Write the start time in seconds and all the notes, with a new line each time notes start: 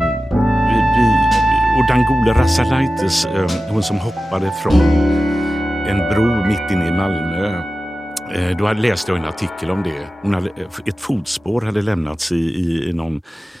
Already playing: G3 D4 F#4 A4 E5
0.00 B1
0.30 A1 G3 B3, brush sweep
0.34 C#4 A4 A5
1.31 snare, hi-hat pedal
2.36 E2 C#4 E4 B4, brush sweep
2.99 B4
3.23 C#5
3.48 E5, snare, hi-hat pedal
3.82 F#5
4.17 G5
4.45 A5
4.68 D2 D3, kick, ride
4.73 F#3 E4 F#5
4.80 B4
5.58 cymbal swell
5.99 D5
6.07 F#5
6.16 B5
6.24 D6
6.34 F#6
6.45 B6
6.57 D7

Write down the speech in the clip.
vi, vi, och Dangola Rasalaitis, hon som hoppade från en bro mitt inne i Malmö. Eh, då läste jag en artikel om det. Hon hade, eh, ett fotspår hade lämnats i, i, i någon